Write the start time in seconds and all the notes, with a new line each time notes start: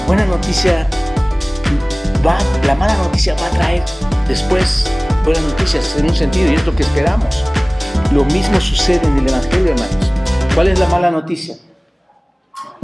Already playing: G3 D4 A4 C5 F#5
0.08 D2 E4, closed hi-hat, tambourine, high conga, shaker
0.18 G3 D4 G4 B4 F#5, kick, closed hi-hat, ride, tambourine, shaker
0.32 closed hi-hat, tambourine, high conga
0.43 G1, open hi-hat, ride, tambourine, shaker
0.57 G3 D4 G4 B4 F#5, snare, closed hi-hat, tambourine, shaker
0.67 kick, snare, clap, closed hi-hat, ride, tambourine, shaker
0.82 E1, tambourine
0.92 E3 D4 E4 G4 B4 F#5, open hi-hat, ride, tambourine, shaker
1.00 A4
1.06 closed hi-hat, ride, tambourine, shaker
1.17 D1 A4, kick, closed hi-hat, ride, tambourine, shaker
1.31 E3 D4 G4 B4 D5, closed hi-hat, tambourine
1.40 snare, open hi-hat, ride, tambourine, shaker
1.48 D5 F#5
1.55 E1, closed hi-hat, tambourine, shaker
1.65 E3 D4 G4 B4 E5, kick, snare, clap, closed hi-hat, ride, tambourine, shaker
1.80 B4, closed hi-hat, tambourine
1.90 D4 G4 B4 E5, open hi-hat, ride, tambourine, shaker
2.04 E1, closed hi-hat, tambourine, high conga, shaker
2.15 C3 C4 G4 B4 E5, kick, closed hi-hat, ride, tambourine, shaker
2.29 closed hi-hat, tambourine, high conga
2.39 C2 B4, snare, open hi-hat, ride, tambourine, shaker
2.54 C3 C4 G4 B4 E5, closed hi-hat, tambourine, shaker
2.64 kick, snare, clap, closed hi-hat, ride, tambourine, shaker
2.78 D2, tambourine
2.88 D3 D4 A4 C5 A5, open hi-hat, ride, tambourine, shaker
3.03 closed hi-hat, tambourine, shaker
3.13 C2, kick, closed hi-hat, ride, tambourine, shaker
3.27 D3 D4 A4 C5 E5, closed hi-hat, ride, tambourine
3.37 D3 D4 A4 C5 F#5, open hi-hat, ride, tambourine, shaker
3.52 D2 D3 D4 A4 C5 A5, closed hi-hat, tambourine, shaker
3.62 F#4, kick, snare, clap, closed hi-hat, ride, tambourine, shaker
3.77 D3 D4 F#4 A4 C5 E5, closed hi-hat, tambourine
3.86 open hi-hat, ride, tambourine, shaker
4.01 D1 D4, closed hi-hat, tambourine, high conga, shaker
4.11 G3 D4 G4 B4 F#5, kick, closed hi-hat, ride, tambourine, shaker
4.26 closed hi-hat, tambourine, high conga
4.36 G1, open hi-hat, ride, tambourine, shaker
4.51 G3 D4 G4 B4 F#5, snare, closed hi-hat, tambourine, shaker
4.60 kick, snare, clap, closed hi-hat, ride, tambourine, shaker
4.75 E1, tambourine
4.85 E3 D4 G4 B4 F#5, open hi-hat, ride, tambourine, shaker
4.99 closed hi-hat, ride, tambourine, shaker
5.10 D1 A4, kick, closed hi-hat, ride, tambourine, shaker
5.24 E3 D4 G4 B4 D5, closed hi-hat, tambourine
5.34 snare, open hi-hat, ride, tambourine, shaker
5.48 E1, closed hi-hat, tambourine, shaker
5.59 E3 D4 G4 B4 E5, kick, snare, clap, closed hi-hat, ride, tambourine, shaker
5.73 B4, closed hi-hat, tambourine
5.84 D4 G4 B4 E5, open hi-hat, ride, tambourine, shaker
5.98 E1, closed hi-hat, tambourine, high conga, shaker
6.08 C3 C4 G4 B4 E5, kick, closed hi-hat, ride, tambourine, shaker
6.22 closed hi-hat, tambourine, high conga
6.32 C2, snare, open hi-hat, ride, tambourine, shaker
6.47 C3 C4 G4 B4 E5, closed hi-hat, tambourine, shaker
6.57 kick, snare, clap, closed hi-hat, ride, tambourine, shaker
6.72 D2, tambourine
6.82 D3 D4 A4 C5 A5, open hi-hat, ride, tambourine, shaker
6.96 closed hi-hat, tambourine, shaker
7.07 C2, kick, closed hi-hat, ride, tambourine, shaker
7.21 D3 D4 A4 C5 E5, closed hi-hat, ride, tambourine
7.31 open hi-hat, ride, tambourine, shaker
7.46 D2 A4, closed hi-hat, tambourine, shaker
7.55 D3 D4 A4 C5 F#5, kick, snare, clap, closed hi-hat, ride, tambourine, shaker
7.70 closed hi-hat, tambourine
7.80 G3 D4 A4 C5 F#5, open hi-hat, ride, tambourine, shaker
7.95 D2 E4, closed hi-hat, tambourine, high conga, shaker
8.05 G3 D4 G4 B4 F#5, kick, closed hi-hat, ride, tambourine, shaker
8.19 closed hi-hat, tambourine, high conga
8.29 G1, open hi-hat, ride, tambourine, shaker
8.44 G3 D4 G4 B4 F#5, snare, closed hi-hat, tambourine, shaker
8.54 kick, snare, clap, closed hi-hat, ride, tambourine, shaker
8.69 E1, tambourine
8.79 E3 D4 G4 B4 F#5, open hi-hat, ride, tambourine, shaker
8.93 closed hi-hat, ride, tambourine, shaker
9.03 D1 A4, kick, closed hi-hat, ride, tambourine, shaker
9.18 E3 D4 G4 B4 D5, closed hi-hat, tambourine
9.28 snare, open hi-hat, ride, tambourine, shaker
9.42 E1, closed hi-hat, tambourine, shaker
9.52 E3 D4 G4 B4 E5, kick, snare, clap, closed hi-hat, ride, tambourine, shaker
9.67 B4, closed hi-hat, tambourine
9.77 D4 G4 B4 E5, open hi-hat, ride, tambourine, shaker
9.91 E1, closed hi-hat, tambourine, high conga, shaker
10.02 C3 C4 G4 B4 E5, kick, closed hi-hat, ride, tambourine, shaker
10.16 closed hi-hat, tambourine, high conga
10.25 C2 B4, snare, open hi-hat, ride, tambourine, shaker
10.41 C3 C4 G4 B4 E5, closed hi-hat, tambourine, shaker
10.51 kick, snare, clap, closed hi-hat, ride, tambourine, shaker
10.65 D2, closed hi-hat, tambourine
10.76 D3 D4 A4 C5 A5, open hi-hat, ride, tambourine, shaker
10.90 closed hi-hat, tambourine, shaker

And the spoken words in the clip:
buena noticia va, la mala noticia va a traer después buenas noticias en un sentido y es lo que esperamos. Lo mismo sucede en el Evangelio, hermanos. ¿Cuál es la mala noticia?